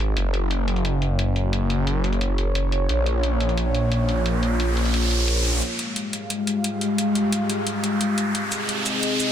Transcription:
0.00 0.15 G#1 medium
0.00 0.14 C4 medium
0.00 0.14 G#4 medium
0.00 0.14 D#5 medium
0.17 2.88 F#1 medium
0.17 2.87 A#3 medium
0.17 2.87 F#4 medium
0.17 5.58 C#5 medium
0.17 closed hi-hat medium
0.34 closed hi-hat medium
0.51 closed hi-hat medium
0.68 closed hi-hat medium
0.76 closed hi-hat soft
0.85 closed hi-hat medium
1.02 closed hi-hat medium
1.19 closed hi-hat medium
1.36 closed hi-hat medium
1.53 closed hi-hat medium
1.70 closed hi-hat medium
1.87 closed hi-hat medium
2.04 closed hi-hat medium
2.13 closed hi-hat soft
2.21 closed hi-hat medium
2.38 closed hi-hat medium
2.55 closed hi-hat medium
2.72 closed hi-hat medium
2.89 5.60 A#1 medium
2.89 5.59 A#3 medium
2.89 5.59 F4 medium
2.89 closed hi-hat medium
2.89 riser medium
3.06 closed hi-hat medium
3.23 closed hi-hat medium
3.40 closed hi-hat medium
3.49 closed hi-hat soft
3.57 closed hi-hat medium
3.75 closed hi-hat medium
3.92 closed hi-hat medium
4.09 closed hi-hat medium
4.26 closed hi-hat medium
4.43 closed hi-hat medium
4.60 closed hi-hat loud
4.77 closed hi-hat medium
4.85 closed hi-hat soft
4.94 closed hi-hat medium
5.02 closed hi-hat soft
5.11 closed hi-hat medium
5.28 closed hi-hat loud
5.36 closed hi-hat soft
5.45 closed hi-hat medium
5.54 closed hi-hat soft
5.62 8.32 G#3 medium
5.62 8.32 G4 medium
5.62 8.32 F5 medium
5.62 closed hi-hat medium
5.62 riser medium
5.79 closed hi-hat medium
5.96 closed hi-hat loud
6.13 closed hi-hat medium
6.30 closed hi-hat medium
6.47 closed hi-hat medium
6.64 closed hi-hat medium
6.81 closed hi-hat medium
6.98 closed hi-hat medium
7.15 closed hi-hat medium
7.32 closed hi-hat medium
7.50 closed hi-hat medium
7.67 closed hi-hat medium
7.84 closed hi-hat medium
8.01 closed hi-hat medium
8.18 closed hi-hat medium
8.35 9.31 C4 medium
8.35 9.31 G#4 medium
8.35 9.31 D#5 medium
8.35 closed hi-hat medium
8.52 closed hi-hat medium
8.52 shaker medium
8.69 closed hi-hat medium
8.86 closed hi-hat medium
8.86 shaker medium
9.03 closed hi-hat medium
9.20 closed hi-hat medium
9.20 shaker medium

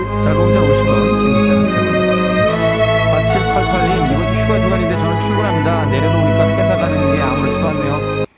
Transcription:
0.07 2.44 G#1 medium
0.07 2.44 G#2 medium
0.07 0.44 G#3 medium
0.07 0.85 G#4 medium
0.07 1.23 C5 medium
0.07 0.85 C6 medium
0.45 1.65 G#3 medium
0.86 1.66 G#4 medium
0.86 1.67 D#6 medium
1.27 1.67 C#5 medium
1.66 2.48 F#3 medium
1.66 2.05 C5 medium
1.66 2.47 D#5 medium
1.66 2.47 D#6 medium
2.07 2.47 C5 medium
2.47 4.90 A1 medium
2.47 4.89 A2 medium
2.47 2.87 E3 medium
2.47 3.28 A4 medium
2.47 3.30 E5 loud
2.47 3.29 C#6 medium
2.89 4.08 E3 medium
3.29 4.09 A4 medium
3.29 4.11 F#5 medium
3.29 4.09 C#6 medium
4.11 4.94 A3 medium
4.11 4.92 C#5 medium
4.11 4.94 E5 medium
4.11 4.92 C#6 medium
4.94 6.77 G#1 medium
4.94 6.77 G#2 medium
4.94 5.85 E3 medium
4.94 5.41 G#4 medium
4.94 5.85 B4 medium
4.94 5.86 B5 medium
5.41 5.89 A4 medium
5.88 6.79 E3 soft
5.88 6.79 B4 medium
5.88 6.79 E5 medium
5.88 6.34 B5 medium
6.36 6.80 C#6 soft
6.79 7.80 F#1 soft
6.79 7.79 F#2 medium
6.79 7.76 D#3 medium
6.79 7.76 A4 soft
6.79 7.79 C#5 medium
6.79 7.78 D#6 soft
7.77 8.25 G#1 medium
7.77 8.25 G#2 medium
7.77 8.25 D#3 medium
7.77 8.25 G#4 soft
7.77 8.25 C5 medium
7.77 8.25 D#6 medium

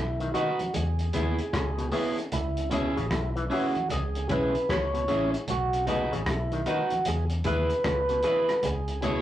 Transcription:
0.00 0.33 B1 medium
0.00 0.32 E4 medium
0.20 0.29 D#3 medium
0.20 closed hi-hat soft
0.34 0.50 D#3 medium
0.34 0.59 D#4 medium
0.34 0.59 F#4 medium
0.34 0.75 F#4 medium
0.34 0.59 F#4 medium
0.34 0.59 B4 medium
0.34 0.60 B4 loud
0.34 0.60 D#5 medium
0.34 closed hi-hat medium
0.60 closed hi-hat medium
0.60 high conga medium
0.74 1.13 E2 medium
0.74 1.89 G#4 medium
0.74 closed hi-hat loud
0.74 low conga medium
0.99 closed hi-hat medium
1.13 1.38 D#2 medium
1.13 1.38 B3 medium
1.13 1.38 E4 medium
1.13 1.38 G#4 loud
1.13 1.39 G#4 medium
1.13 1.39 B4 medium
1.13 1.39 E5 loud
1.13 closed hi-hat medium
1.13 low conga medium
1.39 closed hi-hat soft
1.53 1.91 C#2 medium
1.53 1.69 C#3 medium
1.53 kick loud
1.53 cross-stick loud
1.53 closed hi-hat medium
1.78 1.87 B2 medium
1.78 closed hi-hat soft
1.92 2.08 C#3 medium
1.92 2.16 B3 medium
1.92 2.17 E4 medium
1.92 2.17 G#4 medium
1.92 2.17 B4 medium
1.92 2.18 E5 medium
1.92 open hi-hat medium
2.18 closed hi-hat medium
2.32 2.94 C#2 loud
2.32 2.70 E4 medium
2.32 closed hi-hat medium
2.32 low conga medium
2.57 closed hi-hat medium
2.71 2.87 B2 medium
2.71 2.95 C#4 medium
2.71 2.96 E4 medium
2.71 2.96 G#4 medium
2.71 3.13 G#4 medium
2.71 2.97 C#5 medium
2.71 2.97 E5 loud
2.71 closed hi-hat medium
2.71 low conga medium
2.97 3.11 A1 medium
2.97 3.06 C#3 medium
2.97 closed hi-hat soft
3.11 3.49 B1 medium
3.11 3.30 E4 medium
3.11 kick loud
3.11 cross-stick loud
3.11 closed hi-hat medium
3.36 3.45 E3 medium
3.36 closed hi-hat soft
3.50 3.66 E3 medium
3.50 3.74 C#4 medium
3.50 3.75 E4 medium
3.50 3.88 F#4 medium
3.50 3.75 G#4 medium
3.50 3.75 C#5 medium
3.50 3.76 E5 medium
3.50 open hi-hat soft
3.75 closed hi-hat medium
3.75 high conga medium
3.90 4.29 C#2 loud
3.90 4.28 G#4 loud
3.90 closed hi-hat loud
3.90 low conga medium
4.15 closed hi-hat medium
4.29 4.54 B1 medium
4.29 4.53 C#4 medium
4.29 4.54 E4 medium
4.29 4.54 G#4 medium
4.29 4.71 B4 loud
4.29 4.54 C#5 medium
4.29 4.54 E5 loud
4.29 kick medium
4.29 closed hi-hat medium
4.29 low conga medium
4.55 closed hi-hat medium
4.69 5.07 C#2 medium
4.69 4.84 C#3 medium
4.69 5.31 C#5 loud
4.69 kick loud
4.69 cross-stick loud
4.69 closed hi-hat medium
4.94 5.03 B2 medium
4.94 closed hi-hat medium
5.08 5.33 A1 medium
5.08 5.24 C#3 medium
5.08 5.32 C#4 medium
5.08 5.33 E4 medium
5.08 5.33 G#4 medium
5.08 5.32 G#4 loud
5.08 5.33 C#5 medium
5.08 5.33 E5 loud
5.08 closed hi-hat medium
5.33 muted clean electric guitar stroke soft
5.33 closed hi-hat medium
5.47 6.10 B1 medium
5.47 5.86 F#4 medium
5.47 closed hi-hat loud
5.47 low conga medium
5.73 closed hi-hat medium
5.87 6.03 B2 medium
5.87 6.11 D#4 medium
5.87 6.12 F#4 medium
5.87 6.12 F#4 loud
5.87 6.29 G#4 medium
5.87 6.12 B4 medium
5.87 6.12 D#5 medium
5.87 closed hi-hat medium
5.87 low conga medium
6.12 6.27 A1 medium
6.12 6.21 C#3 medium
6.12 closed hi-hat soft
6.26 6.64 B1 medium
6.26 6.68 E4 medium
6.26 kick loud
6.26 cross-stick loud
6.26 closed hi-hat medium
6.52 6.61 D#3 medium
6.52 closed hi-hat soft
6.66 6.82 D#3 medium
6.66 6.90 D#4 medium
6.66 6.91 F#4 medium
6.66 7.08 F#4 medium
6.66 6.91 B4 medium
6.66 6.91 D#5 medium
6.66 closed hi-hat medium
6.90 closed hi-hat medium
6.90 high conga medium
7.05 7.44 E2 loud
7.05 7.25 G#4 medium
7.05 closed hi-hat loud
7.05 low conga medium
7.30 closed hi-hat medium
7.44 7.70 D#2 medium
7.44 7.69 E4 medium
7.44 7.70 G#4 medium
7.44 7.70 B4 medium
7.44 8.68 B4 loud
7.44 7.70 E5 loud
7.44 kick medium
7.44 closed hi-hat medium
7.44 low conga medium
7.70 closed hi-hat medium
7.84 8.22 C#2 medium
7.84 8.00 C#3 medium
7.84 kick loud
7.84 cross-stick loud
7.84 closed hi-hat medium
8.09 8.18 B2 medium
8.09 closed hi-hat soft
8.23 8.39 C#3 medium
8.23 8.48 E4 medium
8.23 8.48 G#4 medium
8.23 8.49 G#4 medium
8.23 8.49 B4 medium
8.23 8.49 E5 loud
8.23 closed hi-hat medium
8.49 cross-stick medium
8.49 closed hi-hat medium
8.63 9.21 C#2 loud
8.63 9.01 G#4 medium
8.63 closed hi-hat medium
8.63 low conga medium
8.88 closed hi-hat medium
9.02 9.18 B2 medium
9.02 9.21 E4 medium
9.02 9.21 G#4 medium
9.02 9.21 G#4 loud
9.02 9.21 G#4 medium
9.02 9.21 C#5 medium
9.02 9.21 C#5 loud
9.02 9.21 E5 loud
9.02 closed hi-hat medium
9.02 low conga medium

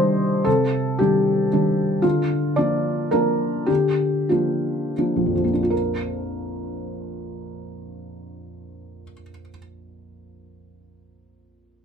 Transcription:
0.00 0.46 C3 soft
0.00 0.49 D#3 soft
0.00 0.48 G3 soft
0.00 0.48 D4 soft
0.00 0.48 G4 medium
0.00 0.45 C5 medium
0.00 0.48 D#5 medium
0.44 0.98 C3 soft
0.44 0.98 A4 medium
0.99 1.48 D#3 soft
0.99 1.48 G3 soft
0.99 1.48 D4 soft
0.99 2.03 G4 medium
1.52 2.00 D#3 soft
1.52 2.00 G3 soft
1.52 2.01 D4 soft
2.02 2.56 D3 soft
2.02 2.56 F4 medium
2.56 3.08 F3 soft
2.56 3.09 A#3 soft
2.56 3.09 D4 soft
2.56 3.12 D5 medium
3.11 3.65 F3 soft
3.11 3.65 A#3 soft
3.11 3.65 D4 soft
3.11 3.69 A#4 medium
3.66 4.27 D3 soft
3.66 4.28 G4 medium
4.29 4.93 F3 soft
4.29 4.93 A#3 soft
4.29 4.93 D4 soft
4.29 5.61 F4 soft
4.98 5.34 F3 soft
4.98 5.43 A#3 soft
4.98 5.52 D4 soft
5.16 9.03 A#1 soft
5.26 9.13 F2 soft
5.35 9.22 F3 soft
5.44 9.31 A#3 soft
5.53 9.40 D4 soft
5.63 9.49 F4 soft
5.70 9.57 A#4 soft

